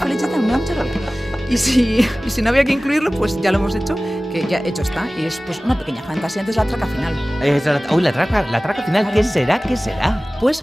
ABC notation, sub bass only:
X:1
M:4/4
L:1/16
Q:"Swing 16ths" 1/4=69
K:F#m
V:1 name="Sub bass" clef=bass
z2 F,,,8 F,,,2 z2 G,,, z | F,,,2 z12 A,,,2 | A,,,2 z8 z2 =G,,,2 E,,,2 |]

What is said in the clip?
Felicita, me da mucha rabia. Y si, y si no había que incluirlo, pues ya lo hemos hecho, que ya hecho está. Y es pues una pequeña fantasía antes la traca final. Esa- uy, la traca, la traca final, Claro. ¿qué será? ¿Qué será? Pues